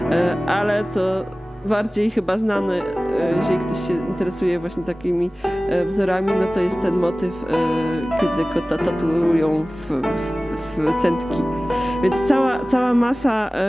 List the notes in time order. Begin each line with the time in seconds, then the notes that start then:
Already playing: D#4 B4
0.00 B2 E3
0.05 A3 D4
0.11 F4
0.17 F#4
2.55 D4 B4
2.80 A4
2.96 B3 G4
3.20 G3 E4
3.31 D#3
3.37 A3 B3
3.44 E4
3.50 F#4
5.44 G3 G4
6.28 A3 A4
6.71 F#3 G3 B3
7.53 B3 B4
8.11 E5
8.19 D4 D5
8.78 F3 G3 B3 F4 A4
9.21 F3 G#3 D#4
10.03 E3 G3 A3 D4 A4
10.87 B3 B4
11.30 E3 G3 D4
11.70 B3 B4
12.11 G3 G4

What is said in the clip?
Ale to bardziej chyba znany, jeżeli ktoś się interesuje właśnie takimi wzorami, no to jest ten motyw, kiedy kota tatuują w, w, w centki. Więc cała, cała masa